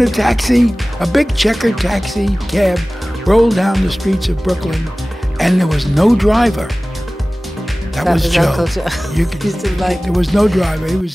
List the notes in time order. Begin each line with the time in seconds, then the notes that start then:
Already playing: C2 D#4 G4 C5 A#5
0.06 D#2 C4 D#4 G4 G5, cross-stick, open hi-hat, shaker
0.19 C2 C3, closed hi-hat, shaker
0.30 kick, closed hi-hat, shaker
0.44 C3 C4 D#4 G4, cross-stick, snare
0.55 C3 C4 D#4 G4, open hi-hat, shaker
0.68 closed hi-hat, low conga, shaker
0.80 C2, kick, cross-stick, snare, clap, closed hi-hat, shaker
0.93 C3 C4 D#4 C5, cross-stick, closed hi-hat
1.04 C2, open hi-hat, shaker
1.17 cross-stick, shaker
1.29 A#1 C2 C4 D#4 G4, kick, closed hi-hat, shaker
1.42 closed hi-hat
1.54 D#2, cross-stick, snare, clap, open hi-hat, shaker
1.67 C3 C4 D#4 G4, snare, low conga, shaker
1.78 C2, kick, snare, clap, closed hi-hat, shaker
1.91 C3, cross-stick, snare, closed hi-hat, low conga
2.03 C3 C4 D#4 G4 G5, open hi-hat, shaker
2.15 C2 G5, closed hi-hat, shaker
2.27 C2, kick, cross-stick, closed hi-hat, shaker
2.40 C3 C4 D#4 G4, snare, closed hi-hat
2.52 C4 D#4 G4, open hi-hat, low conga, shaker
2.65 cross-stick, closed hi-hat, shaker
2.77 A#1, kick, snare, clap, closed hi-hat, shaker
2.90 C4 D#4 C5, snare, closed hi-hat
3.01 C2 D#2, cross-stick, open hi-hat, shaker
3.14 C3, cross-stick, snare, shaker
3.26 C2 C4 D#4 G4, kick, closed hi-hat, shaker
3.39 C3, cross-stick, snare, closed hi-hat
3.51 C3, snare, open hi-hat, shaker
3.63 C4 D#4 G4, snare, low conga, shaker
3.75 C2, kick, cross-stick, snare, clap, closed hi-hat, shaker
3.88 C3, closed hi-hat, low conga
4.00 C4 D#4 G4, open hi-hat, shaker
4.13 C2, cross-stick, closed hi-hat, shaker
4.23 A#1, kick, closed hi-hat, shaker
4.37 C4 D#4 G4, snare
4.49 D#2 C4 D#4 G4, cross-stick, open hi-hat, shaker
4.62 C3, closed hi-hat, low conga, shaker
4.73 kick, snare, clap, closed hi-hat, shaker
4.86 C3 C4 D#4 C5, cross-stick, closed hi-hat
4.98 C2 C3, open hi-hat, shaker
5.11 cross-stick, shaker
5.23 C2 C4 D#4 G4, kick, cross-stick, closed hi-hat, shaker
5.36 C3, closed hi-hat
5.47 cross-stick, snare, clap, open hi-hat, shaker
5.60 C4 D#4 G4, cross-stick, snare, low conga, shaker
5.72 A#1 C2, kick, snare, clap, closed hi-hat, shaker
5.85 snare, closed hi-hat, low conga
5.96 D#2 C4 D#4 G4, cross-stick, open hi-hat, shaker
6.09 C2 C3, closed hi-hat, shaker
6.21 kick, closed hi-hat, shaker
6.33 C3 C4 D#4 G4, cross-stick, snare, closed hi-hat
6.46 C3 C4 D#4 G4, open hi-hat, low conga, shaker
6.59 closed hi-hat, shaker
6.70 C2, kick, cross-stick, snare, clap, closed hi-hat, shaker
6.83 C3 C4 D#4 C5, snare, closed hi-hat
6.95 G1 C2, open hi-hat, shaker
7.07 cross-stick, snare, shaker
7.19 A#1 C2 C4 D#4 G4, kick, cross-stick, closed hi-hat, shaker
7.32 snare, closed hi-hat
7.44 D#2, snare, open hi-hat, shaker
7.57 C3 C4 D#4 G4, cross-stick, snare, low conga, shaker
7.68 C2, kick, snare, clap, closed hi-hat, shaker
7.81 C3, closed hi-hat, low conga
7.93 C3 C4 D#4 G4 D#5, cross-stick, open hi-hat, shaker
8.06 C2, closed hi-hat, shaker
8.18 C2, kick, closed hi-hat, shaker
8.30 C3 C4 D#4 G4, cross-stick, snare
8.42 C4 D#4 G4, open hi-hat, shaker
8.55 closed hi-hat, low conga, shaker
8.67 A#1, kick, cross-stick, snare, clap, closed hi-hat, shaker
8.80 C4 D#4 C5, cross-stick, closed hi-hat
8.92 C2 D#2, open hi-hat, shaker
9.04 C3, cross-stick, shaker
9.16 C2 C4 D#4 G4, kick, closed hi-hat, shaker
9.29 C3, closed hi-hat
9.41 C3, cross-stick, snare, clap, open hi-hat, shaker
9.53 C4 D#4 G4, snare, low conga, shaker
9.65 C2, kick, snare, clap, closed hi-hat, shaker
9.78 C3, cross-stick, snare, closed hi-hat, low conga
9.90 C4 D#4 G4 G5, open hi-hat, shaker
10.02 C2 G5, closed hi-hat, shaker
10.14 A#1, kick, cross-stick, closed hi-hat, shaker
10.27 C4 D#4 G4, snare, closed hi-hat
10.39 D#2 C4 D#4 G4, open hi-hat, low conga, shaker
10.52 C3, cross-stick, closed hi-hat, shaker
10.64 C2, kick, snare, clap, closed hi-hat, shaker
10.77 C3 C4 D#4 C5, snare, closed hi-hat
10.88 C2 C3, cross-stick, open hi-hat, shaker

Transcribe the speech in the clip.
a taxi a big checkered taxi cab rolled down the streets of brooklyn and there was no driver that, That was, was Joe. Uncle Joe. You could, He's you could- there was no driver. He was